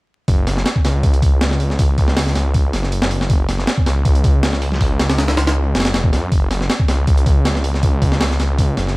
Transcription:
0.28 F#1, kick, open hi-hat
0.47 snare, open hi-hat
0.57 snare
0.66 snare, open hi-hat
0.76 kick
0.85 C#2, snare, open hi-hat
1.03 kick, open hi-hat
1.14 closed hi-hat
1.22 kick, open hi-hat
1.41 snare, open hi-hat
1.51 snare
1.60 open hi-hat
1.70 snare
1.79 kick, open hi-hat
1.98 kick, open hi-hat
2.08 snare
2.17 snare, open hi-hat
2.27 snare
2.35 C#2, snare, open hi-hat
2.54 kick, open hi-hat
2.73 F#1, snare, open hi-hat
2.83 snare
2.92 open hi-hat
3.02 snare
3.11 open hi-hat
3.21 snare
3.30 F#1, kick, open hi-hat
3.49 snare, open hi-hat
3.58 snare
3.67 snare, open hi-hat
3.78 kick
3.86 C#2, snare, open hi-hat
4.05 kick, open hi-hat
4.15 closed hi-hat
4.24 kick, open hi-hat
4.43 snare, open hi-hat
4.53 snare
4.62 open hi-hat
4.72 snare
4.81 kick, open hi-hat
4.99 snare, open hi-hat
5.09 snare, open hi-hat
5.18 snare, open hi-hat
5.28 snare, open hi-hat
5.37 C#2, snare, open hi-hat
5.47 snare, open hi-hat
5.75 F#1, snare, open hi-hat
5.80 snare, open hi-hat
5.85 snare, open hi-hat
5.94 E1, snare, open hi-hat
6.04 kick
6.13 F#2, snare, open hi-hat
6.32 F#1, kick, open hi-hat
6.51 snare, open hi-hat
6.61 snare
6.70 snare, open hi-hat
6.80 kick
6.88 C#2, snare, open hi-hat
7.07 kick, open hi-hat
7.17 closed hi-hat
7.26 kick, open hi-hat
7.45 snare, open hi-hat
7.55 snare
7.64 open hi-hat
7.74 snare
7.83 kick, open hi-hat
8.02 kick, open hi-hat
8.12 snare
8.21 snare, open hi-hat
8.31 snare
8.39 C#2, snare, open hi-hat
8.58 kick, open hi-hat
8.77 F#1, snare, open hi-hat
8.87 snare

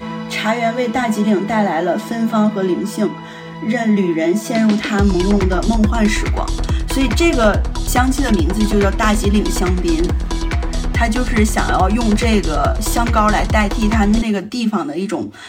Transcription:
Already playing: E3 A3 E4 B4 B5
4.14 swell
4.56 snare
4.70 snare
4.85 snare
4.99 E3 B3, kick, closed hi-hat, crash, high bongo, impact
5.09 E1 E4, closed hi-hat
5.20 E1 E4, open hi-hat
5.31 E1 E5, high bongo
5.41 E4, kick, clap, closed hi-hat
5.52 E1 E4, closed hi-hat, high bongo
5.63 E1, open hi-hat
5.73 E1, closed hi-hat
5.84 F4, kick, closed hi-hat, high bongo
5.94 E1 F4, closed hi-hat
6.05 D1 E4, open hi-hat, high bongo
6.16 E1 E4, closed hi-hat
6.26 kick, clap, closed hi-hat
6.37 E1, closed hi-hat, high bongo
6.48 E1 E4, open hi-hat
6.58 E1, closed hi-hat, high bongo
6.64 closed hi-hat
6.69 E4, kick, closed hi-hat
6.80 E1, closed hi-hat
6.90 E1 E4, open hi-hat, high bongo
7.01 E1 E4, closed hi-hat
7.11 F5, kick, clap, closed hi-hat, high bongo
7.22 D1 E4, closed hi-hat
7.33 D1 E5, open hi-hat
7.43 D1, closed hi-hat, high bongo
7.54 kick, closed hi-hat
7.65 E1, closed hi-hat, high bongo
7.75 D1 E4, open hi-hat
7.86 D1, closed hi-hat
7.97 F5, kick, clap, closed hi-hat, high bongo
8.07 E1, closed hi-hat
8.18 E1, open hi-hat, high bongo
8.28 E1 E4, closed hi-hat
8.34 closed hi-hat
8.39 kick, closed hi-hat
8.50 E1 E4, closed hi-hat, high bongo
8.60 E1 E4, open hi-hat
8.71 E1 E5, closed hi-hat, high bongo
8.82 E4, kick, clap, closed hi-hat
8.92 E1 E4, closed hi-hat
9.03 E1, open hi-hat, high bongo
9.14 E1, closed hi-hat
9.24 F4, kick, closed hi-hat, high bongo
9.35 E1 F4, closed hi-hat
9.45 D1 E4, open hi-hat
9.56 E1 E4, closed hi-hat, high bongo
9.67 kick, clap, closed hi-hat
9.77 E1, closed hi-hat, high bongo
9.88 E1 E4, open hi-hat
9.99 E1, closed hi-hat
10.04 closed hi-hat
10.09 E4, kick, closed hi-hat, high bongo
10.20 E1, closed hi-hat
10.31 E1 E4, open hi-hat, high bongo
10.41 E1 E4, closed hi-hat
10.52 F5, kick, clap, closed hi-hat
10.63 D1 E4, closed hi-hat, high bongo
10.73 D1 E5, open hi-hat
10.84 D1, closed hi-hat, high bongo
10.94 kick, closed hi-hat
11.05 E1, closed hi-hat
11.16 D1 D4, open hi-hat, high bongo
11.26 D1, closed hi-hat
11.37 F4, kick, clap, closed hi-hat, high bongo
11.48 E1 F4, closed hi-hat
11.58 E1 D4, open hi-hat
11.69 E1 E4, closed hi-hat, high bongo
11.74 closed hi-hat
11.80 A3, kick, closed hi-hat, high bongo
11.90 E1 E4, closed hi-hat
12.01 E1 E4, open hi-hat
12.11 E1 E5, closed hi-hat, high bongo
12.22 E4, kick, clap, closed hi-hat
12.33 E1 E4, closed hi-hat, high bongo
12.43 E1, open hi-hat
12.54 E1, closed hi-hat
12.65 F4, kick, closed hi-hat, high bongo
12.75 E1 E5, closed hi-hat
12.86 D1 E4, open hi-hat, high bongo
12.97 E1 E4, closed hi-hat
13.07 kick, clap, closed hi-hat
13.18 E1, closed hi-hat, high bongo
13.28 E1 E4, open hi-hat
13.39 E1, closed hi-hat, high bongo
13.44 closed hi-hat
13.50 E4, kick, closed hi-hat
13.60 E1, closed hi-hat
13.71 E1 E4, open hi-hat, high bongo
13.82 E1 E4, closed hi-hat
13.92 F5, kick, clap, closed hi-hat, high bongo
14.03 D1 E4, closed hi-hat
14.14 D1 E5, open hi-hat

